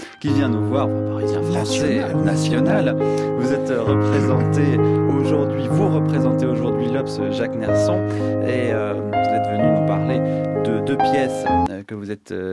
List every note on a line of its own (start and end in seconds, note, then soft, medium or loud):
0.27 2.09 G#2 soft
0.75 1.50 C4 soft
1.22 1.95 G#4 soft
1.69 2.40 C4 soft
2.14 2.83 D#3 soft
2.57 3.25 C4 soft
3.00 3.68 G#4 soft
3.43 4.13 C4 soft
3.87 5.66 G#2 medium
4.31 5.05 D#3 soft
4.78 5.52 G#4 medium
5.25 5.99 C4 soft
5.70 6.47 D#3 soft
6.18 6.99 C4 soft
6.67 7.52 G#4 soft
7.20 7.71 C4 soft
7.67 9.56 G#2 soft
7.67 9.13 D#5 medium
8.20 8.96 C4 soft
8.68 9.44 G#4 soft
9.13 9.90 C4 soft
9.13 9.61 F5 medium
9.59 10.36 D#3 soft
9.59 11.00 D#5 medium
10.09 10.83 C4 soft
10.55 11.30 G#4 soft
11.00 11.49 C4 soft
11.00 11.47 G5 medium
11.46 11.66 F2 soft
11.46 11.66 G#5 medium